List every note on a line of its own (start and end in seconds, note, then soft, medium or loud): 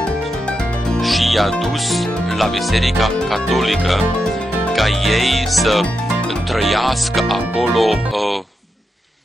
0.00 0.60 A#3 medium
0.00 0.21 A#4 medium
0.07 0.29 D2 medium
0.07 0.32 D3 medium
0.07 0.32 G4 medium
0.07 0.21 G5 medium
0.21 1.61 A#4 medium
0.21 0.33 A#4 medium
0.33 0.56 C2 medium
0.33 0.58 C3 medium
0.33 0.60 G4 medium
0.33 0.47 D#5 medium
0.48 0.60 D#4 medium
0.48 0.59 G5 loud
0.59 0.95 A#1 loud
0.59 1.09 A#2 loud
0.59 0.85 A#3 medium
0.59 0.73 F5 medium
0.73 1.10 D4 medium
0.73 0.85 D5 medium
0.85 1.10 F3 medium
0.85 1.11 A#3 medium
0.85 1.11 D4 loud
0.85 1.11 F4 loud
0.85 0.99 A#4 medium
0.99 1.38 F4 medium
0.99 1.10 C5 medium
1.11 1.47 F1 medium
1.11 1.62 F2 loud
1.11 1.50 A#3 medium
1.11 1.49 D5 loud
1.27 1.62 D4 medium
1.37 1.51 F3 medium
1.37 1.52 A#3 medium
1.37 1.52 D4 medium
1.37 2.16 F4 medium
1.37 1.51 F4 loud
1.52 1.63 A#3 medium
1.52 1.64 D4 medium
1.52 1.63 F4 medium
1.52 1.64 C5 medium
1.64 1.99 A#1 loud
1.64 2.14 A#2 medium
1.64 1.89 A#3 medium
1.64 1.78 A#4 medium
1.78 1.90 G4 medium
1.89 2.15 F3 medium
1.89 2.15 A#3 loud
1.89 2.28 A#3 medium
1.89 2.15 D4 medium
1.89 2.04 F4 medium
1.89 2.16 F4 loud
2.05 2.41 D4 medium
2.05 2.16 A4 medium
2.16 2.52 F1 medium
2.16 2.67 F2 loud
2.16 2.42 F4 medium
2.16 2.30 A#4 medium
2.31 2.66 A#3 medium
2.31 2.42 C5 medium
2.42 2.67 F3 medium
2.42 2.68 A#3 medium
2.42 2.68 D4 medium
2.42 2.83 F4 medium
2.42 2.68 F4 medium
2.42 2.57 D5 medium
2.57 2.69 D4 medium
2.57 2.69 B4 medium
2.68 3.05 F1 loud
2.68 3.19 F2 medium
2.68 2.94 C4 medium
2.68 2.78 C5 medium
2.83 3.10 F4 medium
2.95 3.20 F3 medium
2.95 3.20 A3 medium
2.95 3.05 C4 medium
2.95 3.20 C4 medium
2.95 3.21 C4 medium
2.95 3.05 F4 loud
2.95 3.21 F4 loud
2.95 3.05 C5 loud
2.95 3.09 D5 medium
2.95 3.05 A5 loud
3.10 3.36 F4 medium
3.10 3.21 B4 medium
3.21 3.57 C2 medium
3.21 3.71 C3 loud
3.21 3.59 C4 medium
3.21 3.35 C5 medium
3.36 3.48 F4 medium
3.36 3.47 C#5 medium
3.47 3.72 F3 medium
3.47 3.73 A3 medium
3.47 3.57 C4 medium
3.47 3.73 C4 loud
3.47 3.87 F4 medium
3.47 3.57 F4 medium
3.47 3.73 F4 loud
3.47 3.58 C5 medium
3.47 3.61 D5 medium
3.47 3.58 A5 loud
3.61 3.73 C4 medium
3.61 3.73 D#5 medium
3.73 4.09 F1 loud
3.73 4.24 F2 medium
3.73 3.79 A#3 medium
3.73 3.87 F5 loud
3.79 4.00 C4 medium
3.88 4.00 F4 medium
3.88 3.99 D#5 medium
4.00 4.25 F3 loud
4.00 4.25 A3 loud
4.00 4.10 C4 medium
4.00 4.26 C4 loud
4.00 4.26 F4 medium
4.00 4.10 F4 medium
4.00 4.26 F4 loud
4.00 4.10 C5 loud
4.00 4.14 D5 medium
4.00 4.10 A5 loud
4.14 4.50 C4 medium
4.14 4.26 C#5 medium
4.26 4.62 C2 medium
4.26 4.76 C3 loud
4.26 4.40 F4 medium
4.26 4.41 C5 medium
4.40 4.52 F4 medium
4.52 4.77 F3 medium
4.52 4.78 A3 medium
4.52 4.62 C4 medium
4.52 4.78 C4 medium
4.52 4.67 F4 medium
4.52 4.62 F4 medium
4.52 4.78 F4 medium
4.52 4.66 A4 medium
4.52 4.63 C5 loud
4.52 4.63 A5 medium
4.67 4.93 F4 medium
4.67 4.79 C5 medium
4.78 5.14 A#1 loud
4.78 5.29 A#2 loud
4.78 5.31 A#3 medium
4.78 4.93 D5 medium
4.93 5.45 D4 medium
4.93 5.05 D#5 loud
5.04 5.30 F3 medium
5.04 5.14 A#3 medium
5.04 5.30 A#3 loud
5.04 5.30 D4 loud
5.04 5.15 F4 loud
5.04 5.71 F4 medium
5.04 5.30 F4 medium
5.04 5.15 D5 loud
5.04 5.19 F5 medium
5.04 5.15 A#5 loud
5.19 6.59 A#4 medium
5.19 5.31 F#5 loud
5.31 5.67 F1 medium
5.31 5.81 F2 medium
5.31 5.57 A#3 medium
5.31 5.46 F5 medium
5.45 6.50 D4 medium
5.45 5.57 F#5 loud
5.56 5.71 F3 medium
5.56 5.67 A#3 medium
5.56 5.71 A#3 loud
5.56 5.82 A#3 medium
5.56 5.71 D4 medium
5.56 5.67 F4 medium
5.56 5.70 F4 medium
5.56 5.67 D5 loud
5.56 5.72 G5 loud
5.56 5.67 A#5 loud
5.71 5.84 D4 soft
5.71 5.83 F4 medium
5.71 6.07 F4 medium
5.71 5.83 A5 loud
5.83 6.19 A#1 loud
5.83 6.34 A#2 medium
5.83 6.08 A#3 medium
5.83 5.98 A#5 loud
5.98 6.10 A5 medium
6.09 6.23 F3 medium
6.09 6.34 A#3 medium
6.09 6.20 A#3 medium
6.09 6.24 A#3 medium
6.09 6.24 D4 loud
6.09 6.20 F4 loud
6.09 6.23 F4 loud
6.09 6.20 D5 loud
6.09 6.20 A#5 loud
6.09 6.23 C6 loud
6.24 6.36 D4 soft
6.24 6.35 F4 medium
6.24 6.60 F4 medium
6.24 6.35 D#6 loud
6.36 6.71 F1 medium
6.36 6.86 F2 medium
6.36 6.74 A#3 medium
6.36 6.79 D6 loud
6.50 6.86 D4 medium
6.61 6.87 F3 medium
6.61 6.71 A#3 medium
6.61 6.87 A#3 medium
6.61 6.87 D4 medium
6.61 6.72 F4 medium
6.61 6.88 F4 medium
6.61 6.72 D5 medium
6.61 6.72 A#5 loud
6.77 6.87 A#3 medium
6.88 7.24 A#1 medium
6.88 7.38 A#2 medium
6.88 7.28 A#3 medium
7.03 7.39 F4 medium
7.14 7.39 F3 medium
7.14 7.24 A#3 medium
7.14 7.40 A#3 medium
7.14 7.40 D4 medium
7.14 7.24 F4 medium
7.14 7.40 F4 medium
7.14 7.42 A#4 medium
7.14 7.24 D5 loud
7.14 7.25 A#5 loud
7.29 7.67 A#3 medium
7.39 7.76 F2 medium
7.39 7.91 F2 medium
7.39 7.55 D5 loud
7.54 7.79 A#4 medium
7.66 7.92 F3 medium
7.66 7.76 A#3 medium
7.66 7.92 A#3 medium
7.66 8.08 A#3 medium
7.66 7.93 D4 medium
7.66 7.77 F4 medium
7.66 7.93 F4 loud
7.66 7.77 D5 medium
7.66 7.77 A#5 loud
7.81 7.90 A#4 medium
7.91 8.11 A#1 loud
7.91 8.11 A#2 medium
7.91 8.07 A#4 medium
8.05 8.11 C5 medium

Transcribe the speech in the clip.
zur katholischen și i-a dus la biserica catolică ca ei să trăiască acolo uh,